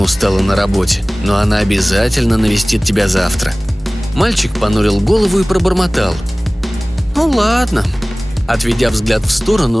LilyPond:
<<
  \new Staff \with { instrumentName = "Sub bass" } { \clef bass \time 4/4 \key aes \mixolydian \tempo 4 = 173 bes,,1~ | bes,,8. bes,,4.~ bes,,16 f,,4 aes,,8 | aes,,1~ | aes,,8. aes,,4.~ aes,,16 ees,,4 ges,,8 |
bes,,1~ | bes,,8. bes,,4.~ bes,,16 f,,4 aes,,8 | f,,1 | }
  \new DrumStaff \with { instrumentName = "Drums" } \drummode { \time 4/4 <cymc hh bd>8 <hh sn>8 <hh sn>16 hh16 <hh bd sn>8 hh16 hh16 <hh bd>8 <hh sn>8 hh8 | <hh bd>8 <hh sn>8 <hh sn>16 hh16 hh8 hh16 hh16 <hh bd>16 sn16 <hh sn>16 sn16 hh8 | <hh bd>8 <hh sn>8 <hh sn>16 hh16 <hh bd sn>8 hh16 hh16 <hh bd>8 <hh sn>8 hh8 | <hh bd>8 <hh sn>8 <hh sn>16 hh16 hh8 hh16 hh16 <hh bd>16 sn16 <hh sn>16 sn16 hh8 |
<hh bd>8 <hh sn>8 <hh sn>16 hh16 <hh bd sn>8 hh16 hh16 <hh bd>8 <hh sn>8 hh8 | <hh bd>8 <hh sn>8 <hh sn>16 hh16 hh8 hh16 hh16 <hh bd>16 sn16 <hh sn>16 sn16 hh8 | <hh bd>8 <hh sn>8 <hh sn>16 hh16 <hh bd sn>8 hh16 hh16 <hh bd>8 <hh sn>8 hh8 | }
>>